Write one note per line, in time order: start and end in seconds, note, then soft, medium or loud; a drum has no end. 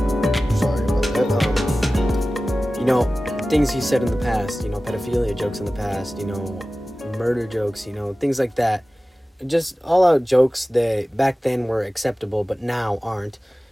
0.00 0.21 B1 loud
0.00 1.93 D3 medium
0.00 0.14 G#3 loud
0.00 1.91 G#3 medium
0.00 1.91 B3 medium
0.00 0.15 C#4 loud
0.00 0.15 D4 loud
0.00 0.16 F#4 loud
0.00 0.16 B4 loud
0.08 high conga medium
0.08 shaker medium
0.23 0.59 B1 loud
0.23 0.97 G#3 medium
0.23 0.97 C#4 medium
0.23 0.98 D4 medium
0.23 0.98 F#4 medium
0.23 0.32 G#4 medium
0.23 0.32 B4 medium
0.23 0.99 B4 loud
0.23 0.32 D5 medium
0.23 cross-stick loud
0.23 shaker medium
0.35 kick medium
0.35 clap loud
0.35 shaker medium
0.50 mid tom loud
0.50 high conga medium
0.50 shaker medium
0.62 1.11 B1 loud
0.62 0.72 G#4 medium
0.62 0.72 B4 medium
0.62 0.73 D5 medium
0.62 cross-stick medium
0.62 shaker loud
0.76 high conga medium
0.76 shaker medium
0.88 1.26 G#4 medium
0.88 1.26 B4 medium
0.88 1.26 D5 loud
0.88 kick loud
0.88 low conga medium
0.88 shaker medium
1.03 snare medium
1.03 shaker medium
1.14 1.58 G#3 medium
1.14 1.42 C#4 medium
1.14 1.42 D4 medium
1.14 1.42 F#4 medium
1.14 1.23 A4 medium
1.14 cross-stick loud
1.14 shaker loud
1.24 1.46 A#4 medium
1.29 1.38 G#4 medium
1.29 1.38 B4 medium
1.29 1.38 D5 medium
1.29 mid tom medium
1.29 high conga medium
1.29 shaker medium
1.41 1.55 G#1 medium
1.41 1.56 C#5 medium
1.41 1.56 F#5 medium
1.41 kick loud
1.41 clap loud
1.41 low conga medium
1.41 shaker medium
1.56 1.68 G#4 medium
1.56 1.68 D5 medium
1.56 cross-stick medium
1.56 snare medium
1.56 high conga medium
1.56 shaker medium
1.68 1.82 A#1 medium
1.68 1.83 F4 medium
1.68 1.83 A#4 medium
1.68 open hi-hat medium
1.68 low conga medium
1.68 shaker medium
1.83 1.94 B1 loud
1.83 2.09 D4 medium
1.83 2.08 G#4 medium
1.83 snare medium
1.83 shaker soft
1.94 3.79 F#2 medium
1.94 3.79 C#3 medium
1.94 2.59 G#3 loud
1.94 8.28 G#3 medium
1.94 3.79 A#3 medium
1.94 2.59 C#4 loud
1.94 2.60 F4 loud
1.94 2.60 F#4 loud
1.94 2.61 A#4 loud
1.94 3.79 F5 medium
1.94 kick loud
1.94 low conga medium
1.94 shaker medium
2.09 kick medium
2.09 high conga medium
2.09 shaker medium
2.21 high conga medium
2.21 shaker medium
2.36 cross-stick loud
2.36 shaker medium
2.48 3.04 C#5 loud
2.48 kick medium
2.48 shaker medium
2.62 high conga medium
2.62 shaker medium
2.73 3.17 G#3 medium
2.73 3.18 C#4 medium
2.73 3.18 F4 medium
2.73 3.19 F#4 medium
2.73 3.19 G#4 medium
2.73 shaker medium
2.89 cross-stick medium
2.89 high conga medium
2.89 shaker medium
3.01 3.45 D#5 loud
3.01 kick loud
3.01 low conga medium
3.01 shaker medium
3.16 shaker medium
3.27 3.79 G#3 medium
3.27 3.81 C#4 medium
3.27 3.81 F4 medium
3.27 3.81 F#4 medium
3.27 3.82 C#5 medium
3.27 cross-stick medium
3.27 high conga soft
3.27 shaker medium
3.42 3.84 F5 loud
3.42 high conga medium
3.42 shaker medium
3.54 kick medium
3.54 shaker medium
3.68 cross-stick medium
3.68 high conga medium
3.68 shaker soft
3.80 4.66 E2 medium
3.80 5.91 E2 medium
3.80 5.91 B2 medium
3.80 4.66 G#3 medium
3.80 4.66 B3 medium
3.80 8.28 D#4 medium
3.80 4.67 D#4 medium
3.80 5.91 F#4 medium
3.80 4.67 F#4 medium
3.80 4.67 B4 medium
3.80 4.08 C#5 loud
3.80 5.91 A#5 medium
3.80 low conga medium
3.80 shaker medium
3.95 shaker soft
4.07 5.10 B4 medium
4.07 kick loud
4.07 low conga medium
4.07 shaker medium
4.22 kick medium
4.22 high conga medium
4.22 shaker medium
4.33 high conga medium
4.33 shaker medium
4.48 cross-stick loud
4.48 shaker medium
4.60 kick medium
4.60 shaker medium
4.75 high conga medium
4.75 shaker medium
4.86 5.30 E2 medium
4.86 5.30 G#3 medium
4.86 5.31 B3 medium
4.86 5.31 D#4 medium
4.86 5.31 F#4 medium
4.86 5.32 A#4 loud
4.86 cross-stick medium
4.86 shaker medium
5.01 high conga medium
5.01 shaker medium
5.13 kick loud
5.13 low conga medium
5.13 shaker medium
5.28 shaker medium
5.39 5.93 E2 medium
5.39 5.47 G3 medium
5.39 5.93 B3 medium
5.39 5.93 D#4 medium
5.39 5.94 F#4 medium
5.39 5.94 A#4 loud
5.39 cross-stick medium
5.39 high conga soft
5.39 shaker medium
5.46 5.91 G#3 medium
5.55 high conga medium
5.55 shaker medium
5.66 kick medium
5.66 shaker medium
5.81 high conga medium
5.81 shaker soft
5.92 8.30 C#3 medium
5.92 6.78 G#3 medium
5.92 6.79 C#4 medium
5.92 6.79 D#4 medium
5.92 8.30 F4 medium
5.92 6.79 F4 medium
5.92 8.30 B4 medium
5.92 6.80 B4 loud
5.92 low conga medium
5.92 shaker medium
6.08 shaker soft
6.19 low conga medium
6.19 shaker medium
6.34 high conga medium
6.34 shaker medium
6.46 high conga medium
6.46 shaker medium
6.61 cross-stick loud
6.61 shaker medium
6.73 shaker medium
6.87 high conga medium
6.87 shaker soft
6.98 7.42 G#3 medium
6.98 7.43 C#4 medium
6.98 7.43 D#4 medium
6.98 7.44 F4 medium
6.98 7.44 G#4 medium
6.98 7.70 C#5 loud
6.98 shaker medium
7.13 cross-stick medium
7.13 high conga medium
7.13 shaker medium
7.26 low conga medium
7.26 shaker medium
7.40 shaker medium
7.51 8.17 G#3 medium
7.51 8.17 C#4 medium
7.51 8.17 D#4 medium
7.51 8.18 F4 medium
7.51 8.18 B4 medium
7.51 cross-stick medium
7.51 high conga soft
7.51 shaker medium
7.67 8.08 D#5 medium
7.67 high conga medium
7.67 shaker medium
7.79 shaker medium
7.93 cross-stick medium
7.93 high conga medium
7.93 shaker soft
8.05 8.35 F5 loud
8.05 low conga medium
8.05 shaker medium
8.20 shaker soft
8.31 10.42 B2 medium
8.31 10.42 D3 medium
8.31 10.42 F#3 medium
8.31 8.96 G#3 medium
8.31 8.97 C#4 medium
8.31 8.97 D4 medium
8.31 8.98 F#4 medium
8.31 10.42 G#4 medium
8.31 8.98 B4 loud
8.31 10.42 C#5 medium
8.31 9.92 F#5 loud
8.31 low conga medium
8.31 shaker medium
8.46 high conga medium
8.46 shaker medium
8.58 high conga medium
8.58 shaker medium
8.73 cross-stick loud
8.73 shaker medium
8.85 shaker medium
9.00 high conga medium
9.00 shaker soft
9.11 9.55 G#3 medium
9.11 9.55 C#4 medium
9.11 9.55 D4 medium
9.11 9.56 F#4 medium
9.11 9.56 A#4 loud
9.11 cross-stick medium
9.11 shaker medium
9.26 high conga medium
9.26 shaker medium
9.38 low conga medium
9.38 shaker medium
9.53 shaker medium
9.64 10.29 G#3 medium
9.64 10.29 C#4 medium
9.64 10.30 D4 medium
9.64 10.30 F#4 medium
9.64 9.73 A#4 medium
9.64 cross-stick medium
9.64 high conga medium
9.64 shaker medium
9.74 10.34 B4 medium
9.79 high conga medium
9.79 shaker medium
9.91 low conga medium
9.91 shaker medium
10.05 cross-stick medium
10.05 high conga medium
10.05 shaker soft
10.17 low conga medium
10.17 shaker medium
10.32 shaker soft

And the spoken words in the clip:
sorry about that. Um you know, things he said in the past, you know, pedophilia jokes in the past, you know, murder jokes, you know, things like that. Just all out jokes that back then were acceptable but now aren't.